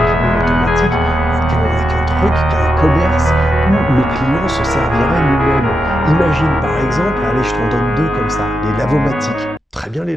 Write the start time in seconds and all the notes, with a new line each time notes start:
Already playing: E1 E2 G#4 E5
0.20 G#3
0.42 B3 F#5
0.66 G#4 G#5
0.90 D#1 D#2 F#5
1.15 B3
1.38 D#3
1.63 F#4
2.08 B3
2.31 D#3 D#5
2.54 F#4
2.77 C#5
3.02 B3
3.24 D#3 B4
3.50 F#4
3.72 C#1 C#2 C#5
3.95 A#3
4.18 C#4
4.43 E4
4.66 A#4
4.90 A#3 G#4
5.14 C#4 F#4
5.39 E4 G#4
5.63 D#1 D#2 A#4
5.87 G3
6.11 C#4
6.38 E4
6.62 G#1 G#2 G#4
6.88 G#3
7.13 B3
7.37 D#4
7.85 G#3
8.11 B3
8.34 D#4
8.84 G#3
9.09 B3 C#5
9.33 D#4